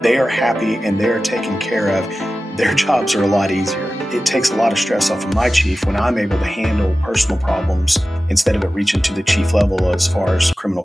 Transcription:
<<
  \new Staff \with { instrumentName = "Steel pan" } { \time 4/4 \key d \dorian \tempo 4 = 91 d''16 r16 c''16 d''16 r8 c''16 r2 r16 | a'16 r16 g'16 g'16 r8 c''16 r16 a'16 r16 g'16 r4 r16 | r1 | r1 | }
  \new Staff \with { instrumentName = "Grand piano" } { \time 4/4 \key d \dorian <a c' e'>16 r8 <a c' e'>16 r8 <a c' e'>16 r16 <a c' e'>16 r8 <a c' e'>16 r16 <a c' e'>16 r8 | <g c' d'>16 r8 <g c' d'>16 r8 <g c' d'>16 r16 <g c' d'>16 r8 <g c' d'>8. <g c' d'>8 | <f d' e'>16 r8 <f d' e'>16 r8 <f d' e'>16 r16 <f d' e'>16 r8 <f d' e'>16 r16 <f d' e'>16 r8 | <gis b e'>16 r8 <gis b e'>16 r8 <gis b e'>16 r16 <gis b e'>16 r8 <gis b e'>8. <gis b e'>8 | }
  \new Staff \with { instrumentName = "String section" } { \time 4/4 \key d \dorian <e a c' a'>1 | <d g c' g'>1 | r1 | r1 | }
  \new Staff \with { instrumentName = "Sub bass" } { \clef bass \time 4/4 \key d \dorian r1 | r1 | d,8. d,8 r16 c,16 r16 d,8. c,8. d,8 | e,8. e,8 r16 d,16 r16 e,8. f,8. e,8 | }
  \new DrumStaff \with { instrumentName = "Drums" } \drummode { \time 4/4 r4 r4 r4 r4 | r4 r4 r4 r4 | <cymc bd>8. bd16 ss4 r8. <bd ss>16 ss4 | bd8. bd16 ss8 bd8 r8 bd16 <bd ss>16 ss4 | }
>>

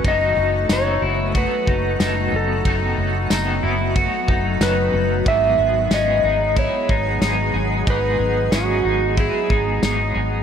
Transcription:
<<
  \new Staff \with { instrumentName = "Electric slide guitar" } { \time 4/4 \key b \mixolydian \tempo 4 = 92 dis''4 cis''4 b'4. a'8~ | a'4. r4. b'4 | e''4 dis''4 cis''2 | b'4 fis'4 gis'4. r8 | }
  \new Staff \with { instrumentName = "Clean electric guitar" } { \time 4/4 \key b \mixolydian dis'4 dis'8 e'8 fis'8 dis'8 dis'4 | dis'4 dis'8 e'8 fis'8 dis'8 dis'4 | dis4 cis'8 dis'8 e'8 dis'8 dis'4 | dis'4 cis'8 dis'8 e'8 dis'8 dis'4 | }
  \new Staff \with { instrumentName = "Clean electric guitar" } { \time 4/4 \key b \mixolydian <fis, dis fis b dis' a'>8 <fis b dis' a'>8 <fis, dis fis b dis' a'>8 <fis b dis' a'>8 <fis b dis' a'>8 <fis b dis' a'>8 <fis, dis fis b dis' a'>8 <dis' a'>8 | <fis, dis fis b dis' a'>8 <fis b dis' a'>8 <fis, dis fis b dis' a'>8 <fis b dis' a'>8 <b dis' a'>8 <fis b dis' a'>8 <fis, dis fis b dis' a'>8 <fis b dis' a'>8 | <gis, e gis b gis'>8 <gis b gis'>8 <gis, e gis b dis' gis'>8 <gis b dis' gis'>8 <gis b dis' gis'>8 <gis b dis' gis'>8 <gis, e gis b dis' gis'>8 <gis b dis' gis'>8 | <gis, e gis b dis' gis'>8 <gis b dis' gis'>8 <gis, e gis b dis' gis'>8 <gis b dis' gis'>8 <gis b dis' gis'>8 <gis b dis' gis'>8 <e gis b dis' gis'>8 <gis b dis' gis'>8 | }
  \new Staff \with { instrumentName = "Ambient pad" } { \time 4/4 \key b \mixolydian << { <a fis'>1~ | <a fis'>1 | <gis gis'>1~ | <gis gis'>1 | } \\ { <fis b>1~ | <fis b>1~ | <fis b>1~ | <fis b>1 | } >> }
  \new Staff \with { instrumentName = "Fingered electric bass" } { \clef bass \time 4/4 \key b \mixolydian fis,,8 fis,,8 fis,,8 fis,,8. r16 fis,,8 fis,,8 fis,,8 | fis,,8 fis,,8 fis,,8 fis,,8. r16 fis,,8 fis,,8 fis,,8 | gis,,8 gis,,8 gis,,8 gis,,8. r16 gis,,8 gis,,8 gis,,8 | gis,,8 gis,,8 gis,,8 gis,,8. r16 gis,,8 gis,,8 gis,,8 | }
  \new DrumStaff \with { instrumentName = "Drums" } \drummode { \time 4/4 <bd cymr>4 <cymr sn tamb>4 <bd cymr>8 bd8 <cymr sn tamb>4 | <bd cymr>4 <cymr sn tamb>4 <bd cymr>8 bd8 <cymr sn tamb>4 | <bd cymr>4 <cymr sn tamb>4 <bd cymr>8 bd8 <cymr sn tamb>4 | <bd cymr>4 <cymr sn tamb>4 <bd cymr>8 bd8 <cymr sn tamb>4 | }
>>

